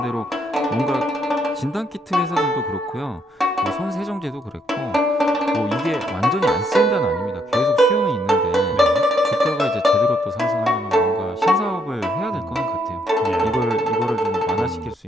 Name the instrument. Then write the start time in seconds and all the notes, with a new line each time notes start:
pipa
Already playing: F#4
0.32 E4
0.53 D3 D4
0.64 D4
0.72 D4
0.79 D4
0.88 D4
0.94 D4
1.01 D4
1.09 D4
1.15 D4
1.23 D4
1.30 D4
1.37 D4
1.45 D4
2.13 F#4
2.36 A4
3.01 F#4
3.40 F#4
3.58 F#4
3.66 E4
4.69 E4
4.94 D4
5.20 D4
5.27 D4
5.35 D4
5.41 D4
5.47 D4
5.55 D4
5.71 E4
5.79 E4
5.85 E4
5.94 E4
6.01 E4
6.08 E4
6.23 F#4
6.42 B4
6.47 A4
6.72 B2 B4
7.22 A4
7.53 D5
7.78 B4
8.29 A4
8.54 B4
8.79 D5
8.86 D5
8.96 D5
9.03 D5
9.11 D5
9.17 D5
9.25 D5
9.32 D5
9.40 D5
9.46 D5
9.60 E5
9.85 D5
10.39 E4
10.66 F#4
10.91 A2 A4
11.42 A4
11.48 F#4
12.02 E4
12.56 E4
13.07 A2 A4
13.17 A4
13.25 A4
13.33 A4
13.39 A4
13.46 A4
13.53 A4
13.62 A4
13.71 A4
13.78 A4
13.86 A4
13.93 A4
14.02 A4
14.08 A4
14.18 A4
14.25 A4
14.34 A4
14.41 A4
14.49 A4
14.58 A4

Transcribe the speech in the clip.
대로 뭔가 진단 키트 회사들도 그렇고요. 뭐 손세정제도 그랬고 뭐 이게 완전히 안 쓰인다는 아닙니다. 계속 수요는 있는데 네. 주가가 이제 제대로 또 상승하려면 뭔가 신사업을 해야 될 음. 거는 같아요. 예. 이걸 이거를 좀 완화시킬 음. 수